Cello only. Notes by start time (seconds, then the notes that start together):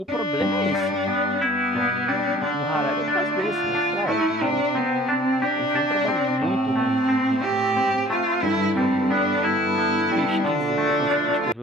0.08 D4
1.43 B3
2.09 D4
2.42 D4
3.42 F4
4.08 E4
4.43 D4
4.77 B3
5.10 C4
5.43 D4
6.43 C4
7.44 G4
8.10 F4
8.43 E4
8.77 C4
9.10 D4
9.45 E4
10.44 D4
11.44 F4